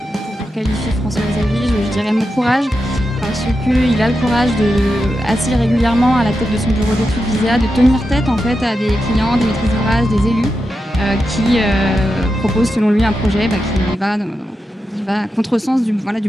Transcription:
Already playing: lead electric guitar G5
0.14 snare, open hi-hat
0.40 muted distorted electric guitar stroke, muted picked electric bass stroke
0.65 picked electric bass C1, distorted electric guitar C2, kick, open hi-hat
0.91 picked electric bass C1, distorted electric guitar C2, kick
1.17 picked electric bass D#1, distorted electric guitar D#2, lead electric guitar D#5, snare, open hi-hat
1.42 picked electric bass C1, distorted electric guitar C2, lead electric guitar D5, kick
1.69 picked electric bass G1, distorted electric guitar G2, kick, open hi-hat
1.92 lead electric guitar C5
2.17 lead electric guitar G5, snare, open hi-hat
2.42 lead electric guitar C5
2.47 muted picked electric bass stroke, muted distorted electric guitar stroke
2.55 lead electric guitar D5
2.67 lead electric guitar C5
2.72 picked electric bass C1, distorted electric guitar C2, kick, open hi-hat
2.97 picked electric bass C1, distorted electric guitar C2, kick
3.19 lead electric guitar D#5, open hi-hat
3.23 picked electric bass D#1, distorted electric guitar D#2, snare
3.46 picked electric bass C1, lead electric guitar G5, kick
3.50 distorted electric guitar C2
3.71 lead electric guitar C5
3.75 picked electric bass D#1, distorted electric guitar D#2, kick, open hi-hat
3.96 lead electric guitar D#5
4.22 lead electric guitar D5
4.27 picked electric bass D1, distorted electric guitar D2, snare, open hi-hat
4.50 lead electric guitar C5
4.61 lead electric guitar D5
4.78 picked electric bass C1, distorted electric guitar C2, kick, open hi-hat
5.01 picked electric bass C1, lead electric guitar C5, kick
5.05 distorted electric guitar C2
5.25 lead electric guitar D#5, snare, open hi-hat
5.30 picked electric bass D#1, distorted electric guitar D#2
5.55 picked electric bass C1, distorted electric guitar C2, kick
5.66 lead electric guitar D5
5.78 picked electric bass D#1, lead electric guitar C5, kick, open hi-hat
5.82 distorted electric guitar D#2
6.32 picked electric bass D1, distorted electric guitar D2, snare
6.45 snare
6.57 mid tom
6.70 kick
6.82 picked electric bass C1, distorted electric guitar C2, kick, crash
7.08 picked electric bass D#1, distorted electric guitar D#2, kick
7.33 picked electric bass D1, distorted electric guitar D2, snare, crash
7.61 picked electric bass C1, distorted electric guitar C2, lead electric guitar A#5, kick
7.78 lead electric guitar G5
7.86 picked electric bass C1, distorted electric guitar C2, lead electric guitar A#5, kick, crash
8.02 lead electric guitar G5
8.12 picked electric bass C1, distorted electric guitar C2, lead electric guitar F5, kick
8.26 lead electric guitar D#5
8.38 picked electric bass C1, distorted electric guitar C2, lead electric guitar F5, snare, crash
8.51 lead electric guitar D#5
8.64 lead electric guitar C5
8.89 picked electric bass C1, distorted electric guitar C2, lead electric guitar C5, kick, crash
9.15 picked electric bass D#1, distorted electric guitar D#2, kick
9.41 picked electric bass D1, distorted electric guitar D2, snare, crash
9.66 picked electric bass C1, distorted electric guitar C2, kick
9.92 picked electric bass C1, distorted electric guitar C2, kick, crash
10.18 picked electric bass C1, distorted electric guitar C2, kick
10.43 picked electric bass C1, distorted electric guitar C2, snare, crash
10.71 lead electric guitar D#5 G5
10.94 picked electric bass C1, distorted electric guitar C2, lead electric guitar D#5 G5, kick, crash
11.20 picked electric bass D#1, distorted electric guitar D#2, lead electric guitar C5 F5, kick
11.46 picked electric bass D1, distorted electric guitar D2, lead electric guitar C5 F5, snare, crash
11.72 picked electric bass C1, distorted electric guitar C2, lead electric guitar A#4 D#5, kick
11.97 picked electric bass C1, distorted electric guitar C2, lead electric guitar A#4 D#5, kick, crash
12.23 picked electric bass C1, distorted electric guitar C2, lead electric guitar C5, kick
12.48 picked electric bass C1, distorted electric guitar C2, snare, crash
12.99 picked electric bass C1, distorted electric guitar C2, kick, crash
13.25 picked electric bass D#1, distorted electric guitar D#2, kick
13.51 picked electric bass D1, distorted electric guitar D2, snare, crash
13.76 picked electric bass C1, distorted electric guitar C2, kick
13.89 lead electric guitar C6

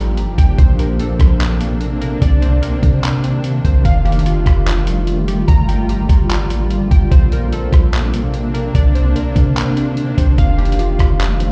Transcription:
Already playing: 808-style bass A1, ambient pad F3 A#3 D4 G4, synth keys G3 G4 G5 A#5
0.17 808-style bass G1, closed hi-hat
0.38 808-style bass G1, synth keys G5, kick, closed hi-hat
0.58 808-style bass A#1, ambient pad C3 C4, synth keys C5, kick, closed hi-hat
0.79 synth keys A#4, closed hi-hat
1.00 synth keys A4, closed hi-hat
1.19 808-style bass A#1, kick, cross-stick, closed hi-hat
1.40 clap, closed hi-hat
1.60 synth keys A#3, closed hi-hat
1.81 closed hi-hat
2.01 synth keys A#4, closed hi-hat
2.22 808-style bass C2, ambient pad D#3, synth keys D5, kick, closed hi-hat
2.42 synth keys C5, closed hi-hat
2.62 synth keys A#4, closed hi-hat
2.83 808-style bass C3, kick, closed hi-hat
3.03 clap, closed hi-hat
3.24 synth keys C4, closed hi-hat
3.44 closed hi-hat
3.65 808-style bass C2, synth keys C5, kick, closed hi-hat
3.85 808-style bass F1, ambient pad G3 A3 F4, synth keys F5, kick, closed hi-hat
4.05 synth keys G4, closed hi-hat
4.12 closed hi-hat
4.19 closed hi-hat
4.26 synth keys F4, closed hi-hat
4.46 808-style bass F1, kick, cross-stick, closed hi-hat
4.66 clap, closed hi-hat
4.87 synth keys F3, closed hi-hat
5.07 closed hi-hat
5.28 synth keys G4, closed hi-hat
5.48 808-style bass G1, ambient pad D3 A#3, synth keys A#5, kick, closed hi-hat
5.68 synth keys G5, closed hi-hat
5.89 synth keys G4, closed hi-hat
6.09 808-style bass G1, kick, closed hi-hat
6.30 clap, closed hi-hat
6.50 808-style bass A1, synth keys G3, closed hi-hat
6.71 808-style bass G1, closed hi-hat
6.91 808-style bass G1, synth keys G5, kick, closed hi-hat
7.11 808-style bass A#1, ambient pad C3 A#3 C4 D4, synth keys C5, kick, closed hi-hat
7.32 synth keys A#4, closed hi-hat
7.53 synth keys A4, closed hi-hat
7.73 808-style bass A#1, kick, cross-stick, closed hi-hat
7.93 clap, closed hi-hat
8.13 synth keys A#3, closed hi-hat
8.34 closed hi-hat
8.54 synth keys A#4, closed hi-hat
8.75 808-style bass C2, ambient pad C3 D#3, synth keys D5, kick, closed hi-hat
8.95 synth keys C5, closed hi-hat
9.15 synth keys A#4, closed hi-hat
9.36 808-style bass C3, kick, closed hi-hat
9.56 clap, closed hi-hat
9.77 synth keys C4, closed hi-hat
9.97 closed hi-hat
10.18 808-style bass C2, synth keys C5, kick, closed hi-hat
10.38 808-style bass F1, ambient pad D#3 G3 A3 F4, synth keys F5, kick, closed hi-hat
10.58 synth keys G4, closed hi-hat
10.65 closed hi-hat
10.72 closed hi-hat
10.79 synth keys F4, closed hi-hat
10.99 808-style bass F1, kick, cross-stick, closed hi-hat
11.20 clap, closed hi-hat
11.40 synth keys F3, closed hi-hat

